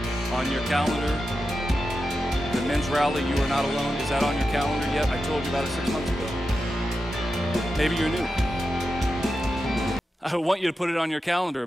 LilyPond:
<<
  \new Staff \with { instrumentName = "Lead electric guitar" } { \time 4/4 \key f \major \tempo 4 = 144 r4 d''4 f''8. f''8. g''8 | a''8. g''8. f''8 f''8 d''8 c''8 c''8 | d''8. f''8. a''8 g''2 | f''4 c''4 r2 |
r4 d''4 f''8. f''8. g''8~ | g''2 a''4 g''8. r16 | }
  \new Staff \with { instrumentName = "Distorted electric guitar" } { \time 4/4 \key f \major <bes, f bes d' f' bes'>4. <bes, f bes d' f' bes'>2 r8 | <f, c f a c' f'>2 <f, c f a c' f'>2 | <d, a, d a f'>2 <a, e a c' e' a'>2 | <f, c f a c' f'>2 <f, c f a c' f'>4. <bes, f bes d' f' bes'>8~ |
<bes, f bes d' f' bes'>4. <bes, f bes d' f' bes'>2 r8 | <f, c f a c' f'>2 <c g c' e' g' c''>2 | }
  \new Staff \with { instrumentName = "Distorted electric guitar" } { \clef bass \time 4/4 \key f \major <bes, f bes>4 <bes, f bes>2~ <bes, f bes>8 r8 | <f, c f>4. <f, c f>2~ <f, c f>8 | <d, a, d>4. <d, a, d>8 <a, e a>4. <a, e a>8 | <f, c f>4. <f, c f>2 <bes, f bes>8~ |
<bes, f bes>4 <bes, f bes>2~ <bes, f bes>8 r8 | <f, c f>4. <f, c f>8 <c g c'>4. <c g c'>8 | }
  \new Staff \with { instrumentName = "Overdriven electric guitar" } { \clef bass \time 4/4 \key f \major <bes, f bes>4 <bes, f bes>4. <bes, f bes>4 r8 | <f, c f>4. <f, c f>4. <f, c f>4 | <d, a, d>4. <d, a, d>8 <a, e a>4. <a, e a>8 | <f, c f>4. <f, c f>4. <f, c f>8 <bes, f bes>8~ |
<bes, f bes>4 <bes, f bes>4. <bes, f bes>4 r8 | <f, c f>4. <f, c f>8 <c g c'>4. <c g c'>8 | }
  \new Staff \with { instrumentName = "FM bass" } { \clef bass \time 4/4 \key f \major bes,,4 bes,,8 f,8 bes,,4 g,,8 e,,8 | f,,4 f,,8 c,8 f,,4 d,,8 c,8 | d,,4 d,,8 a,,8 a,,4 g,,8 g,,8 | f,,4 f,,8 c,8 f,,4 a,,8 bes,,8 |
bes,,4 bes,,8 f,8 bes,,4 g,,8 e,,8 | f,,4 f,,8 bes,,8 c,4 bes,,8 g,,8 | }
  \new DrumStaff \with { instrumentName = "Drums" } \drummode { \time 4/4 cymc8 cymr8 cymr8 cymr8 <cymr sn>8 <bd cymr>8 cymr8 cymr8 | <bd cymr>8 cymr8 cymr8 <bd cymr>8 <cymr sn>8 <bd cymr>16 sn16 cymr8 cymr8 | <cymc bd>8 cymr8 cymr8 cymr8 <cymr sn>8 <bd cymr>16 sn16 cymr8 cymr8 | <bd cymr>8 cymr8 cymr8 cymr8 <cymr sn>8 <bd cymr>16 sn16 cymr8 <cymc bd>8 |
r8 cymr8 cymr8 cymr8 <cymr sn>8 <bd cymr>16 sn16 cymr8 cymr8 | <bd cymr>8 cymr8 cymr8 <bd cymr>8 <cymr sn>8 <bd cymr>16 sn16 tommh16 sn16 sn8 | }
>>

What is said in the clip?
on your calendar. The men's rally, You Are Not Alone, is that on your calendar yet? I told you about it six months ago. Maybe you're new. I want you to put it on your calendar.